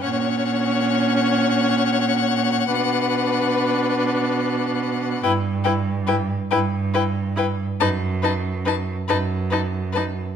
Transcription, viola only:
X:1
M:6/8
L:1/8
Q:3/8=46
K:Bm
V:1 name="Viola"
C6 | D6 | [K:Em] E E E E E E | ^D D D D D D |]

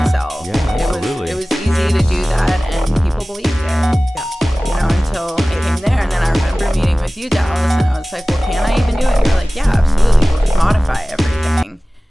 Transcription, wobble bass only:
X:1
M:4/4
L:1/16
Q:"Swing 16ths" 1/4=124
K:Ebm
V:1 name="Wobble bass" clef=bass
z4 E,,,3 z8 z | z4 E,,,3 z8 z | z4 E,,,3 z8 z | z4 E,,,3 z8 z |
z4 E,,,3 E,,,3 E,,,3 z3 | z4 E,,,3 z8 z |]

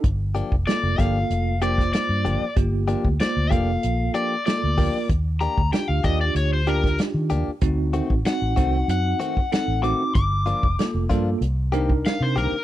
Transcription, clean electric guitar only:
X:1
M:4/4
L:1/8
Q:1/4=95
K:Gm
V:1 name="Clean electric guitar"
z [F,B,DG] z [F,B,DG] z [F,B,DG] z [F,B,DG] | z [F,B,DG] z [F,B,DG] z [F,B,DG] z [F,B,DG] | z [B,DG] z [B,DG] z [B,DG] z [B,DG] | z [E,A,C^F] z [E,A,CF] z [E,A,CF] z [E,A,CF] |
z [F,B,DF] z [F,B,DF] z [E,B,CG] z [E,B,CG] |]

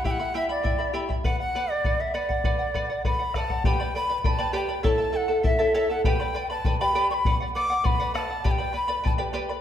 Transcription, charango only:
X:1
M:2/4
L:1/16
Q:1/4=100
K:Glyd
V:1 name="Charango"
[EGegb] [Eeb] [EGegb] [Eeb] [Eegb] [Eeb] [EGegb] [Eeb] | [Bdf] [df] [Bdf] [df] [Bdf] [df] [Bdf] [df] | [Bdf] [df] [Bdf] [df] [Bdf] [df] [Bdf] [df] | [GBdgb] [Bdb] [Bdgb] [Bdb] [Bdgb] [GBdgb] [GBdgb] [Bdb] |
[EAcea] [EAa] [EAea] [EAa] [EAea] [EAcea] [EAcea] [EAa] | [GBdgb] [Bdb] [Bdgb] [Bdb] [Bdgb] [GBdgb] [GBdgb] [Bdb] | [Bdf] [df] [Bdf] [df] [Bdf] [Bdf] [Bdf] [df] | [GBdgb] [Bdb] [Bdgb] [Bdb] [Bdgb] [GBdgb] [GBdgb] [Bdb] |]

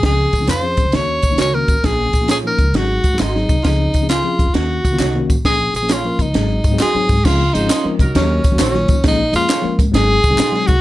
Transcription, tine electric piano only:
X:1
M:4/4
L:1/16
Q:"Swing" 1/4=133
K:Db
V:1 name="Tine electric piano"
[F,CDA]2 z [F,CDE] z [F,CDA]2 z [E,B,DG]2 z [E,B,DE] z [E,B,DG]2 z | [F,B,DA]2 z [F,B,DF] z [F,B,DE]2 z [G,CEA]2 z [G,CEA] z [G,CEA]2 z | [F,CDA]2 z [F,CDA] z [F,CDA]2 z [E,B,DG]2 z [E,B,DF] z [E,B,DG]2 z | [F,B,DA]2 z [F,B,DA] z [F,B,DB]2 z [G,CEA]2 z [G,CEA] z [G,CEA]2 z |
[F,A,CDA] z [F,A,CDA]2 z [F,A,CDB]2 z [E,G,B,DG]2 z [E,G,B,DG] z [E,G,B,DF]2 z | [F,A,B,DA] z [F,A,B,DA]2 z [F,A,B,DB]2 z [G,A,CEA]2 z [G,A,CEA] z [G,A,CEA]2 z |]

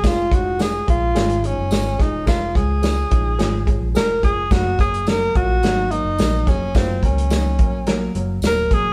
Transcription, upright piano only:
X:1
M:4/4
L:1/8
Q:1/4=107
K:Db
V:1 name="Upright piano"
[F,A,DA] [F,A,DE] [F,A,DA] [F,A,DA] [F,A,DA] [F,A,DE] [F,A,DA] [F,A,DA] | [F,A,DB] [F,A,DA] [F,A,DA] [F,A,DE] [F,A,DA] [F,A,DA] [F,A,DA] [F,A,DA] | [G,B,DB] [G,B,DB] [G,B,DB] [G,B,DF] [G,B,DE] [G,B,DB] [G,B,DB] [G,B,DA] | [G,B,DF] [G,B,DB] [G,B,DE] [G,B,DB] [G,B,DB] [G,B,DB] [G,B,Dd] [G,B,DB] |]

